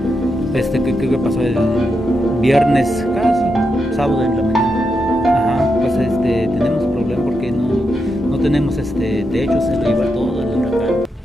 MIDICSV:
0, 0, Header, 1, 2, 480
1, 0, Start_track
1, 0, Key_signature, -1, "minor"
1, 0, Tempo, 673401
1, 1117, Time_signature, 6, 3, 24, 8
1, 4475, Tempo, 710900
1, 6875, Tempo, 689655
1, 7724, End_track
2, 0, Start_track
2, 0, Title_t, "Felt piano"
2, 0, Program_c, 0, 0
2, 0, Control_c, 0, 64, 127
2, 0, Note_on_c, 0, 38, 51
2, 0, Note_on_c, 0, 55, 43
2, 0, Note_on_c, 0, 60, 43
2, 0, Note_on_c, 0, 64, 46
2, 0, Note_on_c, 0, 67, 73
2, 31, Note_off_c, 0, 60, 0
2, 31, Note_on_c, 0, 60, 44
2, 37, Note_off_c, 0, 64, 0
2, 37, Note_on_c, 0, 64, 49
2, 108, Note_off_c, 0, 55, 0
2, 143, Note_off_c, 0, 60, 0
2, 146, Note_off_c, 0, 64, 0
2, 154, Note_on_c, 0, 60, 47
2, 159, Note_on_c, 0, 64, 54
2, 266, Note_off_c, 0, 60, 0
2, 269, Note_off_c, 0, 64, 0
2, 276, Note_on_c, 0, 50, 49
2, 390, Note_on_c, 0, 72, 77
2, 403, Note_off_c, 0, 67, 0
2, 526, Note_on_c, 0, 60, 46
2, 526, Note_on_c, 0, 64, 49
2, 632, Note_off_c, 0, 60, 0
2, 632, Note_off_c, 0, 64, 0
2, 642, Note_on_c, 0, 55, 45
2, 663, Note_off_c, 0, 50, 0
2, 768, Note_on_c, 0, 60, 44
2, 777, Note_on_c, 0, 64, 50
2, 832, Note_off_c, 0, 55, 0
2, 866, Note_off_c, 0, 60, 0
2, 870, Note_off_c, 0, 64, 0
2, 876, Note_on_c, 0, 60, 49
2, 881, Note_on_c, 0, 64, 51
2, 985, Note_off_c, 0, 60, 0
2, 987, Note_off_c, 0, 64, 0
2, 1006, Note_on_c, 0, 50, 46
2, 1111, Note_off_c, 0, 72, 0
2, 1111, Note_on_c, 0, 74, 81
2, 1116, Note_off_c, 0, 38, 0
2, 1116, Note_on_c, 0, 38, 65
2, 1121, Note_off_c, 0, 50, 0
2, 1131, Control_c, 0, 64, 0
2, 1233, Note_off_c, 0, 38, 0
2, 1244, Note_on_c, 0, 60, 50
2, 1245, Note_on_c, 0, 65, 52
2, 1246, Control_c, 0, 64, 127
2, 1349, Note_off_c, 0, 60, 0
2, 1349, Note_off_c, 0, 65, 0
2, 1365, Note_on_c, 0, 57, 48
2, 1479, Note_on_c, 0, 60, 56
2, 1480, Note_on_c, 0, 65, 55
2, 1552, Note_off_c, 0, 57, 0
2, 1582, Note_off_c, 0, 60, 0
2, 1585, Note_off_c, 0, 65, 0
2, 1593, Note_on_c, 0, 60, 54
2, 1602, Note_on_c, 0, 65, 58
2, 1701, Note_off_c, 0, 60, 0
2, 1704, Note_on_c, 0, 45, 55
2, 1706, Note_off_c, 0, 65, 0
2, 1809, Note_on_c, 0, 77, 96
2, 1829, Note_off_c, 0, 74, 0
2, 1934, Note_on_c, 0, 60, 52
2, 1935, Note_on_c, 0, 65, 59
2, 2048, Note_off_c, 0, 60, 0
2, 2048, Note_off_c, 0, 65, 0
2, 2056, Note_on_c, 0, 57, 53
2, 2087, Note_off_c, 0, 45, 0
2, 2178, Note_on_c, 0, 60, 50
2, 2179, Note_on_c, 0, 65, 56
2, 2252, Note_off_c, 0, 57, 0
2, 2289, Note_off_c, 0, 60, 0
2, 2289, Note_off_c, 0, 65, 0
2, 2291, Note_off_c, 0, 77, 0
2, 2301, Note_on_c, 0, 77, 93
2, 2307, Note_on_c, 0, 60, 50
2, 2312, Note_on_c, 0, 65, 57
2, 2414, Note_off_c, 0, 60, 0
2, 2417, Note_off_c, 0, 65, 0
2, 2424, Note_on_c, 0, 45, 58
2, 2531, Note_on_c, 0, 79, 93
2, 2539, Note_on_c, 0, 38, 66
2, 2543, Note_off_c, 0, 77, 0
2, 2544, Note_off_c, 0, 45, 0
2, 2559, Control_c, 0, 64, 0
2, 2657, Note_on_c, 0, 60, 50
2, 2659, Note_off_c, 0, 38, 0
2, 2667, Note_on_c, 0, 64, 55
2, 2674, Control_c, 0, 64, 127
2, 2769, Note_off_c, 0, 60, 0
2, 2775, Note_off_c, 0, 64, 0
2, 2782, Note_on_c, 0, 57, 56
2, 2900, Note_on_c, 0, 60, 60
2, 2905, Note_on_c, 0, 64, 59
2, 2976, Note_off_c, 0, 57, 0
2, 3001, Note_off_c, 0, 60, 0
2, 3006, Note_off_c, 0, 64, 0
2, 3011, Note_on_c, 0, 60, 55
2, 3017, Note_on_c, 0, 64, 63
2, 3126, Note_off_c, 0, 60, 0
2, 3128, Note_off_c, 0, 64, 0
2, 3144, Note_on_c, 0, 45, 56
2, 3244, Note_on_c, 0, 81, 96
2, 3258, Note_off_c, 0, 79, 0
2, 3384, Note_on_c, 0, 60, 53
2, 3387, Note_on_c, 0, 64, 57
2, 3492, Note_off_c, 0, 60, 0
2, 3493, Note_off_c, 0, 64, 0
2, 3493, Note_off_c, 0, 81, 0
2, 3503, Note_on_c, 0, 57, 53
2, 3527, Note_off_c, 0, 45, 0
2, 3620, Note_on_c, 0, 64, 60
2, 3625, Note_on_c, 0, 60, 50
2, 3695, Note_off_c, 0, 57, 0
2, 3730, Note_off_c, 0, 64, 0
2, 3732, Note_off_c, 0, 60, 0
2, 3740, Note_on_c, 0, 77, 96
2, 3743, Note_on_c, 0, 60, 50
2, 3745, Note_on_c, 0, 64, 61
2, 3852, Note_off_c, 0, 60, 0
2, 3853, Note_off_c, 0, 64, 0
2, 3868, Note_on_c, 0, 45, 52
2, 3974, Note_on_c, 0, 76, 78
2, 3984, Note_off_c, 0, 77, 0
2, 3986, Note_on_c, 0, 38, 70
2, 3988, Note_off_c, 0, 45, 0
2, 4000, Control_c, 0, 64, 0
2, 4094, Note_on_c, 0, 59, 53
2, 4099, Note_on_c, 0, 65, 58
2, 4104, Note_off_c, 0, 38, 0
2, 4121, Control_c, 0, 64, 127
2, 4210, Note_off_c, 0, 59, 0
2, 4212, Note_off_c, 0, 65, 0
2, 4235, Note_on_c, 0, 55, 57
2, 4348, Note_on_c, 0, 59, 55
2, 4352, Note_on_c, 0, 65, 59
2, 4427, Note_off_c, 0, 55, 0
2, 4459, Note_off_c, 0, 59, 0
2, 4462, Note_off_c, 0, 65, 0
2, 4479, Note_on_c, 0, 65, 56
2, 4481, Note_on_c, 0, 59, 51
2, 4581, Note_off_c, 0, 65, 0
2, 4583, Note_off_c, 0, 59, 0
2, 4594, Note_on_c, 0, 50, 52
2, 4696, Note_on_c, 0, 74, 91
2, 4702, Note_off_c, 0, 76, 0
2, 4824, Note_on_c, 0, 59, 48
2, 4827, Note_on_c, 0, 65, 52
2, 4932, Note_off_c, 0, 59, 0
2, 4934, Note_off_c, 0, 65, 0
2, 4948, Note_on_c, 0, 55, 48
2, 4971, Note_off_c, 0, 50, 0
2, 5068, Note_on_c, 0, 59, 46
2, 5074, Note_on_c, 0, 65, 52
2, 5138, Note_off_c, 0, 55, 0
2, 5174, Note_off_c, 0, 59, 0
2, 5177, Note_off_c, 0, 65, 0
2, 5191, Note_on_c, 0, 59, 44
2, 5194, Note_on_c, 0, 65, 52
2, 5296, Note_off_c, 0, 59, 0
2, 5298, Note_off_c, 0, 65, 0
2, 5311, Note_on_c, 0, 50, 42
2, 5419, Note_off_c, 0, 74, 0
2, 5428, Note_off_c, 0, 50, 0
2, 5431, Note_on_c, 0, 67, 67
2, 5437, Control_c, 0, 64, 0
2, 5442, Note_on_c, 0, 38, 52
2, 5551, Note_off_c, 0, 38, 0
2, 5554, Note_on_c, 0, 60, 42
2, 5559, Note_on_c, 0, 64, 45
2, 5573, Control_c, 0, 64, 127
2, 5659, Note_off_c, 0, 60, 0
2, 5661, Note_off_c, 0, 64, 0
2, 5680, Note_on_c, 0, 55, 48
2, 5792, Note_on_c, 0, 60, 43
2, 5797, Note_on_c, 0, 64, 46
2, 5866, Note_off_c, 0, 55, 0
2, 5894, Note_off_c, 0, 60, 0
2, 5898, Note_off_c, 0, 64, 0
2, 5904, Note_on_c, 0, 60, 42
2, 5908, Note_on_c, 0, 64, 46
2, 6014, Note_off_c, 0, 60, 0
2, 6016, Note_off_c, 0, 64, 0
2, 6030, Note_on_c, 0, 50, 45
2, 6278, Note_on_c, 0, 60, 39
2, 6281, Note_on_c, 0, 64, 43
2, 6383, Note_off_c, 0, 60, 0
2, 6385, Note_off_c, 0, 64, 0
2, 6388, Note_on_c, 0, 55, 40
2, 6416, Note_off_c, 0, 50, 0
2, 6518, Note_on_c, 0, 64, 45
2, 6519, Note_on_c, 0, 60, 37
2, 6584, Note_off_c, 0, 55, 0
2, 6625, Note_off_c, 0, 60, 0
2, 6625, Note_off_c, 0, 64, 0
2, 6635, Note_on_c, 0, 76, 71
2, 6636, Note_off_c, 0, 67, 0
2, 6643, Note_on_c, 0, 64, 42
2, 6644, Note_on_c, 0, 60, 39
2, 6747, Note_off_c, 0, 64, 0
2, 6748, Note_off_c, 0, 60, 0
2, 6769, Note_on_c, 0, 50, 43
2, 6873, Note_off_c, 0, 76, 0
2, 6880, Note_off_c, 0, 50, 0
2, 6884, Control_c, 0, 64, 0
2, 6889, Note_on_c, 0, 74, 94
2, 6894, Note_on_c, 0, 38, 62
2, 6991, Control_c, 0, 64, 127
2, 7017, Note_on_c, 0, 65, 55
2, 7131, Note_on_c, 0, 60, 51
2, 7198, Note_off_c, 0, 65, 0
2, 7248, Note_on_c, 0, 57, 61
2, 7315, Note_off_c, 0, 60, 0
2, 7374, Note_on_c, 0, 60, 60
2, 7433, Note_off_c, 0, 57, 0
2, 7483, Note_off_c, 0, 74, 0
2, 7495, Note_on_c, 0, 57, 53
2, 7495, Note_on_c, 0, 70, 84
2, 7556, Note_off_c, 0, 60, 0
2, 7604, Note_off_c, 0, 70, 0
2, 7605, Note_on_c, 0, 72, 87
2, 7609, Note_on_c, 0, 65, 57
2, 7675, Note_off_c, 0, 57, 0
2, 7724, Note_off_c, 0, 38, 0
2, 7724, Note_off_c, 0, 65, 0
2, 7724, Note_off_c, 0, 72, 0
2, 7724, End_track
0, 0, End_of_file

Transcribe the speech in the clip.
este creo que pasó el viernes, casi sábado en la mañana. Ajá, pues este tenemos problema porque no, no tenemos este techo, se lo lleva todo el huracán.